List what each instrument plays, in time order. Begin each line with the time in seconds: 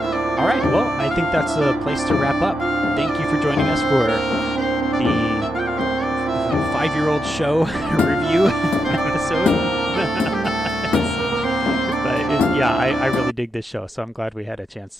Already playing: pipe organ D2 A2, hammered dulcimer A#3 C4 D4 F4
0.01 hammered dulcimer E4, shawm E5
0.13 hammered dulcimer D4, shawm D5
0.38 hammered dulcimer C4, shawm C5
0.63 hammered dulcimer D4, shawm D5, frame drum
0.88 frame drum
1.00 hammered dulcimer E4, shawm E5
1.11 hammered dulcimer F4, shawm F5, frame drum
1.37 frame drum
1.48 hammered dulcimer E4, shawm E5
1.60 hammered dulcimer D4, shawm D5, frame drum
1.87 hammered dulcimer C4, shawm C5, frame drum
1.99 shawm D5
2.10 pipe organ D2 A2, hammered dulcimer D4, shawm D5, frame drum
2.35 frame drum
2.60 hammered dulcimer F4, shawm F5
2.83 frame drum
2.96 hammered dulcimer E4, shawm E5
3.08 hammered dulcimer D4, shawm D5
3.32 hammered dulcimer D4
3.57 hammered dulcimer C4, shawm C5, frame drum
3.82 hammered dulcimer C4, frame drum
4.05 hammered dulcimer A#3, shawm A#4
4.30 hammered dulcimer A#3, frame drum
4.56 hammered dulcimer C4, shawm C5
4.80 hammered dulcimer C4, shawm C5
4.92 hammered dulcimer D4, shawm D5
5.05 hammered dulcimer D4, shawm D5, frame drum
5.30 frame drum
5.42 shawm E5
5.55 hammered dulcimer F4, shawm F5 G5
5.66 hammered dulcimer F4, shawm F5
5.78 hammered dulcimer C4, shawm C5, frame drum
6.02 hammered dulcimer D4, shawm D5
6.26 hammered dulcimer E4, shawm E5
6.52 hammered dulcimer D4, shawm D5, frame drum
7.02 frame drum
7.25 frame drum
7.75 hammered dulcimer D4, shawm D5
7.81 shawm E5
7.87 shawm D5
7.99 pipe organ D2 A2, hammered dulcimer F4, shawm F5, riq, frame drum
8.23 hammered dulcimer E4, shawm E5
8.48 hammered dulcimer D4, shawm D5, frame drum
8.72 riq, frame drum
8.84 hammered dulcimer C4, shawm C5
8.97 hammered dulcimer D4, shawm D5, riq
9.22 riq, frame drum
9.34 hammered dulcimer C4, shawm C5
9.46 hammered dulcimer A#3, shawm A#4, riq, frame drum
9.95 hammered dulcimer A3, shawm A4, frame drum
10.20 riq, frame drum
10.31 hammered dulcimer G3, shawm G4
10.44 hammered dulcimer A3, shawm A4, riq
10.69 riq, frame drum
10.93 hammered dulcimer A#3, shawm A#4, riq, frame drum
11.18 hammered dulcimer A#3
11.25 hammered dulcimer A#3
11.32 hammered dulcimer A#3
11.43 hammered dulcimer C4, shawm C5, frame drum
11.66 hammered dulcimer C4, frame drum
11.92 hammered dulcimer D4, shawm D5, riq
12.16 riq, frame drum
12.29 shawm E5
12.39 hammered dulcimer F4, shawm F5, riq, frame drum
12.66 hammered dulcimer E4, shawm E5
12.91 hammered dulcimer D4, shawm D5
13.13 hammered dulcimer D4, riq, frame drum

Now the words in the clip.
All right. Well, I think that's a place to wrap up. Thank you for joining us for the five year old show review episode. but it, yeah, I, I really dig this show, so I'm glad we had a chance